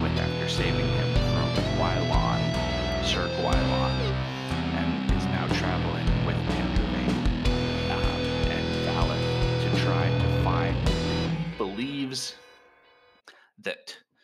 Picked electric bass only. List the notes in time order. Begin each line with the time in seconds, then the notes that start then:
Already playing: E1
0.57 G1
1.16 G1
1.56 G1
2.14 A1
2.54 B1
3.53 C2
4.50 E2
5.09 F#2
5.49 E1
6.07 A1
6.47 B1
7.46 E1
10.86 E1